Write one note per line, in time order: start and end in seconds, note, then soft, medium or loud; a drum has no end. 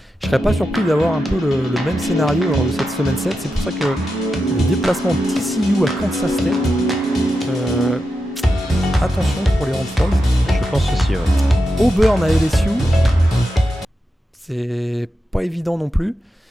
0.22 2.00 A3 medium
0.22 2.00 C#4 medium
0.22 2.00 E4 medium
0.22 2.01 G#4 medium
0.22 kick medium
0.22 closed hi-hat medium
0.22 high conga medium
0.37 closed hi-hat soft
0.48 closed hi-hat medium
0.48 low conga medium
0.63 closed hi-hat soft
0.63 high conga medium
0.75 kick loud
0.75 clap loud
0.75 closed hi-hat medium
0.88 closed hi-hat medium
1.00 closed hi-hat medium
1.00 high conga medium
1.13 closed hi-hat soft
1.26 kick medium
1.26 closed hi-hat medium
1.39 closed hi-hat soft
1.51 closed hi-hat medium
1.51 high conga medium
1.64 closed hi-hat medium
1.76 kick medium
1.76 clap loud
1.76 closed hi-hat medium
1.90 closed hi-hat soft
1.90 high conga medium
2.02 2.25 A3 medium
2.02 2.25 C#4 medium
2.02 2.25 E4 medium
2.02 2.26 A4 loud
2.02 closed hi-hat loud
2.16 closed hi-hat medium
2.27 4.04 A3 medium
2.27 4.05 C#4 medium
2.27 4.05 E4 medium
2.27 4.05 G#4 medium
2.27 kick medium
2.27 closed hi-hat medium
2.27 high conga medium
2.42 clap soft
2.42 closed hi-hat soft
2.54 closed hi-hat medium
2.54 low conga medium
2.68 closed hi-hat medium
2.68 high conga medium
2.79 kick loud
2.79 clap loud
2.79 closed hi-hat medium
2.93 closed hi-hat medium
3.05 closed hi-hat medium
3.05 high conga medium
3.18 closed hi-hat medium
3.31 kick loud
3.31 closed hi-hat medium
3.45 closed hi-hat soft
3.56 closed hi-hat medium
3.56 high conga medium
3.71 closed hi-hat soft
3.82 kick loud
3.82 clap loud
3.82 closed hi-hat medium
3.97 closed hi-hat soft
3.97 high conga medium
4.07 4.30 A3 medium
4.07 4.31 C#4 medium
4.07 4.31 E4 medium
4.07 4.31 A4 loud
4.07 closed hi-hat medium
4.22 closed hi-hat soft
4.32 6.10 B3 medium
4.32 6.10 C#4 medium
4.32 6.10 F#4 medium
4.32 6.11 G#4 loud
4.32 kick loud
4.32 closed hi-hat medium
4.32 high conga medium
4.47 closed hi-hat soft
4.59 closed hi-hat medium
4.59 low conga medium
4.72 closed hi-hat medium
4.72 high conga medium
4.84 kick loud
4.84 clap loud
4.84 closed hi-hat medium
4.99 closed hi-hat medium
5.10 closed hi-hat medium
5.10 high conga medium
5.24 closed hi-hat medium
5.36 kick loud
5.36 closed hi-hat medium
5.51 closed hi-hat soft
5.62 closed hi-hat medium
5.62 high conga medium
5.75 closed hi-hat medium
5.87 kick loud
5.87 clap loud
5.87 closed hi-hat medium
6.01 closed hi-hat medium
6.01 high conga medium
6.12 6.36 B3 medium
6.12 6.36 C#4 medium
6.12 6.36 F#4 medium
6.12 6.36 B4 loud
6.12 closed hi-hat medium
6.27 closed hi-hat soft
6.37 7.90 B3 medium
6.37 7.90 C#4 medium
6.37 7.90 F#4 medium
6.37 7.91 G#4 medium
6.37 kick loud
6.37 closed hi-hat medium
6.37 high conga medium
6.53 clap soft
6.53 closed hi-hat soft
6.64 closed hi-hat medium
6.64 low conga medium
6.79 closed hi-hat soft
6.79 high conga medium
6.90 kick loud
6.90 clap loud
6.90 closed hi-hat medium
7.04 closed hi-hat soft
7.15 closed hi-hat medium
7.15 high conga medium
7.29 closed hi-hat soft
7.40 kick loud
7.40 closed hi-hat medium
7.55 closed hi-hat soft
7.67 closed hi-hat medium
7.67 high conga medium
7.81 closed hi-hat soft
8.43 8.54 F#1 medium
8.43 8.64 F#4 loud
8.43 8.64 A4 medium
8.43 8.64 E5 loud
8.43 kick loud
8.43 closed hi-hat medium
8.43 crash medium
8.43 tambourine soft
8.43 high conga medium
8.58 closed hi-hat medium
8.58 tambourine soft
8.69 9.16 F#1 medium
8.69 open hi-hat loud
8.69 tambourine medium
8.69 low conga medium
8.83 8.95 F#4 medium
8.83 8.95 A4 medium
8.83 8.95 F#5 medium
8.83 closed hi-hat medium
8.83 tambourine soft
8.83 high conga medium
8.94 kick loud
8.94 clap loud
8.94 closed hi-hat medium
8.94 tambourine medium
9.09 muted clean electric guitar stroke soft
9.09 closed hi-hat medium
9.21 9.31 C#2 medium
9.21 open hi-hat loud
9.21 tambourine loud
9.21 high conga medium
9.35 closed hi-hat medium
9.35 tambourine soft
9.46 9.79 F#4 medium
9.46 9.79 A4 medium
9.46 9.79 E5 medium
9.46 kick loud
9.46 closed hi-hat medium
9.46 tambourine medium
9.61 closed hi-hat medium
9.61 tambourine soft
9.73 open hi-hat medium
9.73 tambourine medium
9.73 high conga medium
9.87 closed hi-hat medium
9.87 tambourine soft
9.98 kick loud
9.98 clap loud
9.98 closed hi-hat medium
9.98 tambourine soft
10.12 10.20 C#2 medium
10.12 muted clean electric guitar stroke medium
10.12 closed hi-hat medium
10.12 high conga medium
10.23 10.43 B1 medium
10.23 muted clean electric guitar stroke soft
10.23 open hi-hat loud
10.23 tambourine medium
10.37 closed hi-hat medium
10.37 tambourine soft
10.49 10.59 F#1 medium
10.49 10.69 F#4 loud
10.49 10.69 A4 loud
10.49 10.69 E5 loud
10.49 kick loud
10.49 closed hi-hat medium
10.49 tambourine soft
10.49 high conga medium
10.63 clap soft
10.63 closed hi-hat medium
10.63 tambourine soft
10.75 11.21 F#1 medium
10.75 open hi-hat loud
10.75 tambourine medium
10.75 low conga medium
10.88 11.00 F#4 medium
10.88 11.00 A4 medium
10.88 11.00 F#5 medium
10.88 closed hi-hat soft
10.88 tambourine soft
10.88 high conga medium
11.00 kick loud
11.00 clap loud
11.00 closed hi-hat medium
11.00 tambourine medium
11.14 muted clean electric guitar stroke soft
11.14 closed hi-hat soft
11.14 tambourine soft
11.26 11.53 C#2 loud
11.26 open hi-hat medium
11.26 tambourine medium
11.26 high conga loud
11.40 closed hi-hat medium
11.40 tambourine soft
11.51 11.79 F#1 medium
11.51 11.84 F#4 medium
11.51 11.84 A4 medium
11.51 11.84 E5 medium
11.51 kick loud
11.51 closed hi-hat medium
11.51 tambourine medium
11.66 closed hi-hat medium
11.66 tambourine soft
11.77 11.87 E1 medium
11.77 open hi-hat medium
11.77 tambourine loud
11.77 high conga medium
11.91 closed hi-hat medium
11.91 tambourine soft
12.02 kick loud
12.02 clap loud
12.02 closed hi-hat medium
12.02 tambourine medium
12.16 muted clean electric guitar stroke medium
12.16 closed hi-hat medium
12.16 tambourine soft
12.16 high conga medium
12.28 12.38 E1 medium
12.28 muted clean electric guitar stroke soft
12.28 open hi-hat loud
12.28 tambourine medium
12.42 closed hi-hat medium
12.42 tambourine soft
12.53 12.64 E1 medium
12.53 12.74 G#4 loud
12.53 12.74 C#5 medium
12.53 12.74 E5 medium
12.53 kick loud
12.53 closed hi-hat medium
12.53 tambourine soft
12.53 high conga medium
12.67 closed hi-hat medium
12.67 tambourine soft
12.79 13.26 E1 medium
12.79 open hi-hat loud
12.79 tambourine medium
12.79 low conga medium
12.93 13.05 G#4 medium
12.93 13.05 C#5 medium
12.93 13.05 E5 medium
12.93 closed hi-hat medium
12.93 tambourine soft
12.93 high conga medium
13.05 kick loud
13.05 clap loud
13.05 closed hi-hat medium
13.05 tambourine medium
13.19 muted clean electric guitar stroke soft
13.19 closed hi-hat medium
13.31 13.41 B1 loud
13.31 open hi-hat loud
13.31 tambourine medium
13.31 high conga medium
13.45 closed hi-hat soft
13.45 tambourine soft
13.56 13.85 G#4 medium
13.56 13.85 C#5 medium
13.56 13.85 F#5 medium
13.56 kick loud
13.56 closed hi-hat medium
13.56 tambourine soft
13.70 closed hi-hat medium
13.70 tambourine soft
13.82 open hi-hat loud